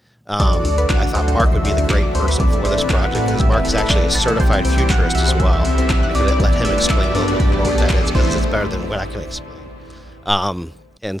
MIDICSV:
0, 0, Header, 1, 10, 480
1, 0, Start_track
1, 0, Tempo, 500000
1, 383, Time_signature, 4, 2, 24, 8
1, 10541, End_track
2, 0, Start_track
2, 0, Title_t, "Synth bell"
2, 0, Program_c, 0, 98
2, 383, Note_on_c, 0, 86, 88
2, 829, Note_off_c, 0, 86, 0
2, 862, Note_on_c, 0, 90, 89
2, 1309, Note_off_c, 0, 90, 0
2, 1344, Note_on_c, 0, 88, 89
2, 1790, Note_off_c, 0, 88, 0
2, 1826, Note_on_c, 0, 86, 89
2, 2048, Note_off_c, 0, 86, 0
2, 2066, Note_on_c, 0, 84, 85
2, 2174, Note_off_c, 0, 84, 0
2, 2307, Note_on_c, 0, 86, 95
2, 2752, Note_off_c, 0, 86, 0
2, 2787, Note_on_c, 0, 90, 93
2, 3232, Note_off_c, 0, 90, 0
2, 3265, Note_on_c, 0, 88, 96
2, 3711, Note_off_c, 0, 88, 0
2, 3746, Note_on_c, 0, 86, 101
2, 3968, Note_off_c, 0, 86, 0
2, 3987, Note_on_c, 0, 93, 103
2, 4208, Note_off_c, 0, 93, 0
2, 4225, Note_on_c, 0, 91, 109
2, 4671, Note_off_c, 0, 91, 0
2, 4706, Note_on_c, 0, 90, 95
2, 5151, Note_off_c, 0, 90, 0
2, 5184, Note_on_c, 0, 88, 102
2, 5865, Note_off_c, 0, 88, 0
2, 5904, Note_on_c, 0, 86, 101
2, 6586, Note_off_c, 0, 86, 0
2, 6624, Note_on_c, 0, 88, 89
2, 6847, Note_off_c, 0, 88, 0
2, 6865, Note_on_c, 0, 86, 87
2, 7546, Note_off_c, 0, 86, 0
2, 7823, Note_on_c, 0, 84, 92
2, 8047, Note_off_c, 0, 84, 0
2, 10541, End_track
3, 0, Start_track
3, 0, Title_t, "Analog synth lead"
3, 0, Program_c, 1, 81
3, 383, Note_on_c, 1, 74, 96
3, 863, Note_on_c, 1, 78, 98
3, 877, Note_off_c, 1, 74, 0
3, 1337, Note_off_c, 1, 78, 0
3, 1343, Note_on_c, 1, 76, 98
3, 1824, Note_on_c, 1, 74, 90
3, 1838, Note_off_c, 1, 76, 0
3, 2058, Note_off_c, 1, 74, 0
3, 2063, Note_on_c, 1, 72, 89
3, 2171, Note_off_c, 1, 72, 0
3, 2303, Note_on_c, 1, 74, 103
3, 2784, Note_on_c, 1, 78, 106
3, 2798, Note_off_c, 1, 74, 0
3, 3259, Note_off_c, 1, 78, 0
3, 3264, Note_on_c, 1, 76, 110
3, 3744, Note_on_c, 1, 74, 103
3, 3758, Note_off_c, 1, 76, 0
3, 3984, Note_on_c, 1, 81, 110
3, 3998, Note_off_c, 1, 74, 0
3, 4224, Note_on_c, 1, 79, 117
3, 4239, Note_off_c, 1, 81, 0
3, 4705, Note_on_c, 1, 78, 112
3, 4719, Note_off_c, 1, 79, 0
3, 5179, Note_off_c, 1, 78, 0
3, 5185, Note_on_c, 1, 76, 110
3, 5906, Note_on_c, 1, 74, 107
3, 5920, Note_off_c, 1, 76, 0
3, 6625, Note_on_c, 1, 76, 98
3, 6639, Note_off_c, 1, 74, 0
3, 6864, Note_on_c, 1, 74, 96
3, 6878, Note_off_c, 1, 76, 0
3, 7583, Note_off_c, 1, 74, 0
3, 7822, Note_on_c, 1, 72, 92
3, 8046, Note_off_c, 1, 72, 0
3, 10541, End_track
4, 0, Start_track
4, 0, Title_t, "Supersaw synth"
4, 0, Program_c, 2, 81
4, 383, Note_on_c, 2, 66, 85
4, 383, Note_on_c, 2, 69, 77
4, 383, Note_on_c, 2, 74, 96
4, 1076, Note_off_c, 2, 66, 0
4, 1076, Note_off_c, 2, 69, 0
4, 1076, Note_off_c, 2, 74, 0
4, 1103, Note_on_c, 2, 66, 75
4, 1103, Note_on_c, 2, 69, 72
4, 1103, Note_on_c, 2, 72, 83
4, 1796, Note_off_c, 2, 66, 0
4, 1796, Note_off_c, 2, 69, 0
4, 1796, Note_off_c, 2, 72, 0
4, 1822, Note_on_c, 2, 66, 75
4, 1822, Note_on_c, 2, 69, 69
4, 1822, Note_on_c, 2, 76, 82
4, 2275, Note_off_c, 2, 66, 0
4, 2275, Note_off_c, 2, 69, 0
4, 2275, Note_off_c, 2, 76, 0
4, 2302, Note_on_c, 2, 60, 84
4, 2302, Note_on_c, 2, 64, 76
4, 2302, Note_on_c, 2, 69, 78
4, 2302, Note_on_c, 2, 71, 76
4, 2302, Note_on_c, 2, 76, 97
4, 2995, Note_off_c, 2, 69, 0
4, 2995, Note_off_c, 2, 71, 0
4, 2996, Note_off_c, 2, 60, 0
4, 2996, Note_off_c, 2, 64, 0
4, 2996, Note_off_c, 2, 76, 0
4, 3022, Note_on_c, 2, 60, 80
4, 3022, Note_on_c, 2, 64, 75
4, 3023, Note_on_c, 2, 69, 73
4, 3023, Note_on_c, 2, 71, 75
4, 3023, Note_on_c, 2, 74, 86
4, 3716, Note_off_c, 2, 60, 0
4, 3716, Note_off_c, 2, 64, 0
4, 3716, Note_off_c, 2, 69, 0
4, 3716, Note_off_c, 2, 71, 0
4, 3716, Note_off_c, 2, 74, 0
4, 3742, Note_on_c, 2, 60, 75
4, 3742, Note_on_c, 2, 69, 69
4, 3742, Note_on_c, 2, 71, 71
4, 3742, Note_on_c, 2, 78, 87
4, 3743, Note_on_c, 2, 64, 69
4, 4196, Note_off_c, 2, 60, 0
4, 4196, Note_off_c, 2, 64, 0
4, 4196, Note_off_c, 2, 69, 0
4, 4196, Note_off_c, 2, 71, 0
4, 4196, Note_off_c, 2, 78, 0
4, 4223, Note_on_c, 2, 64, 87
4, 4223, Note_on_c, 2, 67, 76
4, 4223, Note_on_c, 2, 72, 95
4, 4916, Note_off_c, 2, 64, 0
4, 4916, Note_off_c, 2, 67, 0
4, 4916, Note_off_c, 2, 72, 0
4, 4944, Note_on_c, 2, 64, 82
4, 4944, Note_on_c, 2, 67, 72
4, 4944, Note_on_c, 2, 69, 86
4, 5636, Note_off_c, 2, 64, 0
4, 5636, Note_off_c, 2, 67, 0
4, 5636, Note_off_c, 2, 69, 0
4, 5663, Note_on_c, 2, 64, 76
4, 5663, Note_on_c, 2, 67, 73
4, 5663, Note_on_c, 2, 74, 83
4, 6116, Note_off_c, 2, 64, 0
4, 6116, Note_off_c, 2, 67, 0
4, 6116, Note_off_c, 2, 74, 0
4, 6142, Note_on_c, 2, 57, 85
4, 6142, Note_on_c, 2, 59, 77
4, 6142, Note_on_c, 2, 67, 78
4, 6142, Note_on_c, 2, 71, 94
4, 6143, Note_on_c, 2, 62, 79
4, 6836, Note_off_c, 2, 57, 0
4, 6836, Note_off_c, 2, 59, 0
4, 6836, Note_off_c, 2, 62, 0
4, 6836, Note_off_c, 2, 67, 0
4, 6836, Note_off_c, 2, 71, 0
4, 6862, Note_on_c, 2, 62, 76
4, 6863, Note_on_c, 2, 57, 83
4, 6863, Note_on_c, 2, 59, 74
4, 6863, Note_on_c, 2, 67, 76
4, 6863, Note_on_c, 2, 69, 90
4, 7556, Note_off_c, 2, 57, 0
4, 7556, Note_off_c, 2, 59, 0
4, 7556, Note_off_c, 2, 62, 0
4, 7556, Note_off_c, 2, 67, 0
4, 7556, Note_off_c, 2, 69, 0
4, 7583, Note_on_c, 2, 57, 80
4, 7583, Note_on_c, 2, 59, 73
4, 7583, Note_on_c, 2, 62, 71
4, 7583, Note_on_c, 2, 67, 70
4, 7583, Note_on_c, 2, 74, 86
4, 7823, Note_off_c, 2, 57, 0
4, 7823, Note_off_c, 2, 59, 0
4, 7823, Note_off_c, 2, 62, 0
4, 7823, Note_off_c, 2, 67, 0
4, 7823, Note_off_c, 2, 74, 0
4, 7823, Note_on_c, 2, 60, 83
4, 7823, Note_on_c, 2, 64, 78
4, 7823, Note_on_c, 2, 69, 79
4, 7823, Note_on_c, 2, 71, 81
4, 7823, Note_on_c, 2, 76, 96
4, 8004, Note_off_c, 2, 60, 0
4, 8004, Note_off_c, 2, 64, 0
4, 8004, Note_off_c, 2, 69, 0
4, 8004, Note_off_c, 2, 71, 0
4, 8004, Note_off_c, 2, 76, 0
4, 10541, End_track
5, 0, Start_track
5, 0, Title_t, "Synth pluck"
5, 0, Program_c, 3, 84
5, 383, Note_on_c, 3, 69, 92
5, 467, Note_off_c, 3, 69, 0
5, 509, Note_on_c, 3, 62, 65
5, 585, Note_off_c, 3, 62, 0
5, 623, Note_on_c, 3, 62, 62
5, 707, Note_off_c, 3, 62, 0
5, 749, Note_on_c, 3, 71, 96
5, 825, Note_off_c, 3, 71, 0
5, 862, Note_on_c, 3, 62, 62
5, 947, Note_off_c, 3, 62, 0
5, 989, Note_on_c, 3, 62, 63
5, 1065, Note_off_c, 3, 62, 0
5, 1102, Note_on_c, 3, 72, 88
5, 1187, Note_off_c, 3, 72, 0
5, 1229, Note_on_c, 3, 62, 62
5, 1305, Note_off_c, 3, 62, 0
5, 1342, Note_on_c, 3, 62, 63
5, 1427, Note_off_c, 3, 62, 0
5, 1468, Note_on_c, 3, 72, 92
5, 1544, Note_off_c, 3, 72, 0
5, 1581, Note_on_c, 3, 62, 62
5, 1666, Note_off_c, 3, 62, 0
5, 1708, Note_on_c, 3, 62, 66
5, 1785, Note_off_c, 3, 62, 0
5, 1822, Note_on_c, 3, 62, 61
5, 1907, Note_off_c, 3, 62, 0
5, 1948, Note_on_c, 3, 74, 86
5, 2024, Note_off_c, 3, 74, 0
5, 2062, Note_on_c, 3, 62, 61
5, 2147, Note_off_c, 3, 62, 0
5, 2189, Note_on_c, 3, 71, 92
5, 2265, Note_off_c, 3, 71, 0
5, 2302, Note_on_c, 3, 57, 62
5, 2387, Note_off_c, 3, 57, 0
5, 2429, Note_on_c, 3, 57, 64
5, 2505, Note_off_c, 3, 57, 0
5, 2542, Note_on_c, 3, 72, 91
5, 2627, Note_off_c, 3, 72, 0
5, 2669, Note_on_c, 3, 57, 63
5, 2745, Note_off_c, 3, 57, 0
5, 2782, Note_on_c, 3, 57, 63
5, 2867, Note_off_c, 3, 57, 0
5, 2909, Note_on_c, 3, 71, 93
5, 2985, Note_off_c, 3, 71, 0
5, 3023, Note_on_c, 3, 57, 61
5, 3108, Note_off_c, 3, 57, 0
5, 3150, Note_on_c, 3, 57, 62
5, 3225, Note_off_c, 3, 57, 0
5, 3263, Note_on_c, 3, 67, 96
5, 3348, Note_off_c, 3, 67, 0
5, 3390, Note_on_c, 3, 57, 66
5, 3465, Note_off_c, 3, 57, 0
5, 3503, Note_on_c, 3, 57, 64
5, 3588, Note_off_c, 3, 57, 0
5, 3629, Note_on_c, 3, 69, 96
5, 3705, Note_off_c, 3, 69, 0
5, 3742, Note_on_c, 3, 57, 64
5, 3827, Note_off_c, 3, 57, 0
5, 3870, Note_on_c, 3, 57, 66
5, 3945, Note_off_c, 3, 57, 0
5, 3982, Note_on_c, 3, 71, 87
5, 4067, Note_off_c, 3, 71, 0
5, 4108, Note_on_c, 3, 57, 60
5, 4185, Note_off_c, 3, 57, 0
5, 4222, Note_on_c, 3, 72, 101
5, 4307, Note_off_c, 3, 72, 0
5, 4349, Note_on_c, 3, 60, 65
5, 4425, Note_off_c, 3, 60, 0
5, 4462, Note_on_c, 3, 60, 66
5, 4547, Note_off_c, 3, 60, 0
5, 4589, Note_on_c, 3, 74, 91
5, 4665, Note_off_c, 3, 74, 0
5, 4702, Note_on_c, 3, 60, 64
5, 4787, Note_off_c, 3, 60, 0
5, 4829, Note_on_c, 3, 60, 65
5, 4905, Note_off_c, 3, 60, 0
5, 4942, Note_on_c, 3, 76, 95
5, 5027, Note_off_c, 3, 76, 0
5, 5069, Note_on_c, 3, 60, 64
5, 5145, Note_off_c, 3, 60, 0
5, 5183, Note_on_c, 3, 60, 63
5, 5267, Note_off_c, 3, 60, 0
5, 5308, Note_on_c, 3, 76, 92
5, 5385, Note_off_c, 3, 76, 0
5, 5422, Note_on_c, 3, 60, 64
5, 5507, Note_off_c, 3, 60, 0
5, 5549, Note_on_c, 3, 60, 66
5, 5625, Note_off_c, 3, 60, 0
5, 5662, Note_on_c, 3, 60, 64
5, 5747, Note_off_c, 3, 60, 0
5, 5789, Note_on_c, 3, 78, 90
5, 5865, Note_off_c, 3, 78, 0
5, 5902, Note_on_c, 3, 60, 62
5, 5987, Note_off_c, 3, 60, 0
5, 6029, Note_on_c, 3, 74, 92
5, 6105, Note_off_c, 3, 74, 0
5, 6143, Note_on_c, 3, 62, 65
5, 6227, Note_off_c, 3, 62, 0
5, 6270, Note_on_c, 3, 62, 66
5, 6345, Note_off_c, 3, 62, 0
5, 6382, Note_on_c, 3, 76, 100
5, 6467, Note_off_c, 3, 76, 0
5, 6509, Note_on_c, 3, 62, 66
5, 6585, Note_off_c, 3, 62, 0
5, 6622, Note_on_c, 3, 62, 67
5, 6707, Note_off_c, 3, 62, 0
5, 6749, Note_on_c, 3, 74, 96
5, 6825, Note_off_c, 3, 74, 0
5, 6862, Note_on_c, 3, 62, 61
5, 6947, Note_off_c, 3, 62, 0
5, 6989, Note_on_c, 3, 62, 66
5, 7065, Note_off_c, 3, 62, 0
5, 7102, Note_on_c, 3, 71, 95
5, 7187, Note_off_c, 3, 71, 0
5, 7229, Note_on_c, 3, 62, 64
5, 7305, Note_off_c, 3, 62, 0
5, 7341, Note_on_c, 3, 62, 64
5, 7426, Note_off_c, 3, 62, 0
5, 7469, Note_on_c, 3, 69, 95
5, 7545, Note_off_c, 3, 69, 0
5, 7582, Note_on_c, 3, 62, 67
5, 7667, Note_off_c, 3, 62, 0
5, 7709, Note_on_c, 3, 62, 65
5, 7785, Note_off_c, 3, 62, 0
5, 7823, Note_on_c, 3, 64, 87
5, 8004, Note_off_c, 3, 64, 0
5, 10541, End_track
6, 0, Start_track
6, 0, Title_t, "Analog synth pad"
6, 0, Program_c, 4, 89
6, 382, Note_on_c, 4, 54, 77
6, 382, Note_on_c, 4, 57, 90
6, 383, Note_on_c, 4, 50, 80
6, 2283, Note_off_c, 4, 54, 0
6, 2284, Note_off_c, 4, 50, 0
6, 2301, Note_on_c, 4, 48, 82
6, 2302, Note_on_c, 4, 71, 92
6, 4184, Note_off_c, 4, 57, 0
6, 4203, Note_off_c, 4, 48, 0
6, 4204, Note_off_c, 4, 71, 0
6, 4224, Note_on_c, 4, 52, 80
6, 4224, Note_on_c, 4, 55, 76
6, 4224, Note_on_c, 4, 60, 89
6, 6124, Note_off_c, 4, 52, 0
6, 6124, Note_off_c, 4, 60, 0
6, 6143, Note_on_c, 4, 57, 78
6, 6143, Note_on_c, 4, 59, 93
6, 7788, Note_off_c, 4, 55, 0
6, 7806, Note_off_c, 4, 57, 0
6, 7806, Note_off_c, 4, 59, 0
6, 7824, Note_on_c, 4, 45, 73
6, 7824, Note_on_c, 4, 57, 70
6, 7824, Note_on_c, 4, 59, 70
6, 7824, Note_on_c, 4, 60, 70
6, 7824, Note_on_c, 4, 64, 83
6, 8047, Note_off_c, 4, 45, 0
6, 8047, Note_off_c, 4, 57, 0
6, 8047, Note_off_c, 4, 59, 0
6, 8047, Note_off_c, 4, 60, 0
6, 8047, Note_off_c, 4, 64, 0
6, 10541, End_track
7, 0, Start_track
7, 0, Title_t, "Sub bass"
7, 0, Program_c, 5, 38
7, 622, Note_on_c, 5, 38, 100
7, 817, Note_off_c, 5, 38, 0
7, 1103, Note_on_c, 5, 38, 99
7, 1297, Note_off_c, 5, 38, 0
7, 1470, Note_on_c, 5, 38, 101
7, 1560, Note_off_c, 5, 38, 0
7, 1584, Note_on_c, 5, 38, 80
7, 1778, Note_off_c, 5, 38, 0
7, 2064, Note_on_c, 5, 38, 89
7, 2258, Note_off_c, 5, 38, 0
7, 2544, Note_on_c, 5, 33, 83
7, 2738, Note_off_c, 5, 33, 0
7, 3023, Note_on_c, 5, 45, 100
7, 3217, Note_off_c, 5, 45, 0
7, 3391, Note_on_c, 5, 28, 79
7, 3480, Note_off_c, 5, 28, 0
7, 3503, Note_on_c, 5, 28, 103
7, 3697, Note_off_c, 5, 28, 0
7, 3983, Note_on_c, 5, 33, 103
7, 4177, Note_off_c, 5, 33, 0
7, 4462, Note_on_c, 5, 36, 96
7, 4657, Note_off_c, 5, 36, 0
7, 4942, Note_on_c, 5, 36, 97
7, 5137, Note_off_c, 5, 36, 0
7, 5309, Note_on_c, 5, 36, 108
7, 5400, Note_off_c, 5, 36, 0
7, 5423, Note_on_c, 5, 36, 81
7, 5617, Note_off_c, 5, 36, 0
7, 5903, Note_on_c, 5, 36, 89
7, 6097, Note_off_c, 5, 36, 0
7, 6383, Note_on_c, 5, 31, 85
7, 6577, Note_off_c, 5, 31, 0
7, 6863, Note_on_c, 5, 43, 103
7, 7057, Note_off_c, 5, 43, 0
7, 7229, Note_on_c, 5, 35, 80
7, 7320, Note_off_c, 5, 35, 0
7, 7343, Note_on_c, 5, 35, 104
7, 7537, Note_off_c, 5, 35, 0
7, 7823, Note_on_c, 5, 33, 99
7, 8046, Note_off_c, 5, 33, 0
7, 10541, End_track
8, 0, Start_track
8, 0, Title_t, "Impact"
8, 0, Program_c, 6, 103
8, 7823, Note_on_c, 6, 60, 71
8, 9743, Note_off_c, 6, 60, 0
8, 10541, End_track
9, 0, Start_track
9, 0, Title_t, "Riser"
9, 0, Program_c, 7, 103
9, 382, Note_on_c, 7, 60, 76
9, 7823, Note_off_c, 7, 60, 0
9, 10541, End_track
10, 0, Start_track
10, 0, Title_t, "Drums"
10, 382, Note_on_c, 9, 36, 115
10, 383, Note_on_c, 9, 42, 66
10, 478, Note_off_c, 9, 36, 0
10, 479, Note_off_c, 9, 42, 0
10, 509, Note_on_c, 9, 42, 36
10, 605, Note_off_c, 9, 42, 0
10, 622, Note_on_c, 9, 46, 101
10, 718, Note_off_c, 9, 46, 0
10, 749, Note_on_c, 9, 42, 50
10, 845, Note_off_c, 9, 42, 0
10, 859, Note_on_c, 9, 39, 121
10, 862, Note_on_c, 9, 36, 111
10, 862, Note_on_c, 9, 42, 65
10, 955, Note_off_c, 9, 39, 0
10, 958, Note_off_c, 9, 36, 0
10, 958, Note_off_c, 9, 42, 0
10, 1102, Note_on_c, 9, 46, 96
10, 1198, Note_off_c, 9, 46, 0
10, 1229, Note_on_c, 9, 42, 53
10, 1325, Note_off_c, 9, 42, 0
10, 1342, Note_on_c, 9, 36, 113
10, 1343, Note_on_c, 9, 42, 66
10, 1438, Note_off_c, 9, 36, 0
10, 1439, Note_off_c, 9, 42, 0
10, 1583, Note_on_c, 9, 46, 107
10, 1679, Note_off_c, 9, 46, 0
10, 1710, Note_on_c, 9, 42, 55
10, 1806, Note_off_c, 9, 42, 0
10, 1820, Note_on_c, 9, 39, 121
10, 1822, Note_on_c, 9, 36, 113
10, 1823, Note_on_c, 9, 42, 70
10, 1916, Note_off_c, 9, 39, 0
10, 1918, Note_off_c, 9, 36, 0
10, 1919, Note_off_c, 9, 42, 0
10, 2063, Note_on_c, 9, 46, 101
10, 2159, Note_off_c, 9, 46, 0
10, 2189, Note_on_c, 9, 42, 51
10, 2285, Note_off_c, 9, 42, 0
10, 2303, Note_on_c, 9, 36, 120
10, 2303, Note_on_c, 9, 42, 64
10, 2399, Note_off_c, 9, 36, 0
10, 2399, Note_off_c, 9, 42, 0
10, 2430, Note_on_c, 9, 42, 37
10, 2526, Note_off_c, 9, 42, 0
10, 2543, Note_on_c, 9, 46, 105
10, 2639, Note_off_c, 9, 46, 0
10, 2670, Note_on_c, 9, 42, 51
10, 2766, Note_off_c, 9, 42, 0
10, 2780, Note_on_c, 9, 39, 117
10, 2783, Note_on_c, 9, 36, 115
10, 2783, Note_on_c, 9, 42, 63
10, 2876, Note_off_c, 9, 39, 0
10, 2879, Note_off_c, 9, 36, 0
10, 2879, Note_off_c, 9, 42, 0
10, 3022, Note_on_c, 9, 46, 109
10, 3118, Note_off_c, 9, 46, 0
10, 3150, Note_on_c, 9, 42, 52
10, 3246, Note_off_c, 9, 42, 0
10, 3263, Note_on_c, 9, 36, 120
10, 3263, Note_on_c, 9, 42, 62
10, 3359, Note_off_c, 9, 36, 0
10, 3359, Note_off_c, 9, 42, 0
10, 3387, Note_on_c, 9, 39, 38
10, 3483, Note_off_c, 9, 39, 0
10, 3502, Note_on_c, 9, 46, 108
10, 3598, Note_off_c, 9, 46, 0
10, 3629, Note_on_c, 9, 42, 53
10, 3725, Note_off_c, 9, 42, 0
10, 3739, Note_on_c, 9, 39, 126
10, 3742, Note_on_c, 9, 42, 68
10, 3743, Note_on_c, 9, 36, 118
10, 3835, Note_off_c, 9, 39, 0
10, 3838, Note_off_c, 9, 42, 0
10, 3839, Note_off_c, 9, 36, 0
10, 3982, Note_on_c, 9, 46, 106
10, 4078, Note_off_c, 9, 46, 0
10, 4109, Note_on_c, 9, 42, 51
10, 4205, Note_off_c, 9, 42, 0
10, 4222, Note_on_c, 9, 42, 62
10, 4223, Note_on_c, 9, 36, 125
10, 4318, Note_off_c, 9, 42, 0
10, 4319, Note_off_c, 9, 36, 0
10, 4349, Note_on_c, 9, 42, 36
10, 4445, Note_off_c, 9, 42, 0
10, 4462, Note_on_c, 9, 46, 108
10, 4558, Note_off_c, 9, 46, 0
10, 4589, Note_on_c, 9, 42, 51
10, 4685, Note_off_c, 9, 42, 0
10, 4699, Note_on_c, 9, 39, 123
10, 4702, Note_on_c, 9, 42, 64
10, 4703, Note_on_c, 9, 36, 122
10, 4795, Note_off_c, 9, 39, 0
10, 4798, Note_off_c, 9, 42, 0
10, 4799, Note_off_c, 9, 36, 0
10, 4942, Note_on_c, 9, 46, 110
10, 5038, Note_off_c, 9, 46, 0
10, 5069, Note_on_c, 9, 42, 50
10, 5165, Note_off_c, 9, 42, 0
10, 5182, Note_on_c, 9, 42, 63
10, 5183, Note_on_c, 9, 36, 123
10, 5278, Note_off_c, 9, 42, 0
10, 5279, Note_off_c, 9, 36, 0
10, 5422, Note_on_c, 9, 46, 110
10, 5518, Note_off_c, 9, 46, 0
10, 5550, Note_on_c, 9, 42, 50
10, 5646, Note_off_c, 9, 42, 0
10, 5660, Note_on_c, 9, 39, 127
10, 5663, Note_on_c, 9, 36, 127
10, 5663, Note_on_c, 9, 42, 67
10, 5756, Note_off_c, 9, 39, 0
10, 5759, Note_off_c, 9, 36, 0
10, 5759, Note_off_c, 9, 42, 0
10, 5902, Note_on_c, 9, 46, 111
10, 5998, Note_off_c, 9, 46, 0
10, 6029, Note_on_c, 9, 42, 53
10, 6125, Note_off_c, 9, 42, 0
10, 6143, Note_on_c, 9, 36, 123
10, 6143, Note_on_c, 9, 42, 63
10, 6239, Note_off_c, 9, 36, 0
10, 6239, Note_off_c, 9, 42, 0
10, 6269, Note_on_c, 9, 42, 35
10, 6365, Note_off_c, 9, 42, 0
10, 6382, Note_on_c, 9, 46, 113
10, 6478, Note_off_c, 9, 46, 0
10, 6509, Note_on_c, 9, 42, 49
10, 6605, Note_off_c, 9, 42, 0
10, 6619, Note_on_c, 9, 39, 116
10, 6622, Note_on_c, 9, 42, 65
10, 6623, Note_on_c, 9, 36, 116
10, 6715, Note_off_c, 9, 39, 0
10, 6718, Note_off_c, 9, 42, 0
10, 6719, Note_off_c, 9, 36, 0
10, 6862, Note_on_c, 9, 46, 105
10, 6958, Note_off_c, 9, 46, 0
10, 6989, Note_on_c, 9, 42, 50
10, 7085, Note_off_c, 9, 42, 0
10, 7102, Note_on_c, 9, 42, 62
10, 7103, Note_on_c, 9, 36, 119
10, 7198, Note_off_c, 9, 42, 0
10, 7199, Note_off_c, 9, 36, 0
10, 7227, Note_on_c, 9, 39, 36
10, 7323, Note_off_c, 9, 39, 0
10, 7342, Note_on_c, 9, 46, 111
10, 7343, Note_on_c, 9, 36, 66
10, 7438, Note_off_c, 9, 46, 0
10, 7439, Note_off_c, 9, 36, 0
10, 7469, Note_on_c, 9, 42, 52
10, 7565, Note_off_c, 9, 42, 0
10, 7579, Note_on_c, 9, 39, 127
10, 7582, Note_on_c, 9, 42, 67
10, 7583, Note_on_c, 9, 36, 127
10, 7675, Note_off_c, 9, 39, 0
10, 7678, Note_off_c, 9, 42, 0
10, 7679, Note_off_c, 9, 36, 0
10, 7822, Note_on_c, 9, 49, 89
10, 7823, Note_on_c, 9, 36, 116
10, 7918, Note_off_c, 9, 49, 0
10, 7919, Note_off_c, 9, 36, 0
10, 10541, End_track
0, 0, End_of_file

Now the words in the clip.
Um, I thought Mark would be the great person for this project because Mark's actually a certified futurist as well. I could let him explain a little bit more what that is because it's better than what I can explain. Um, and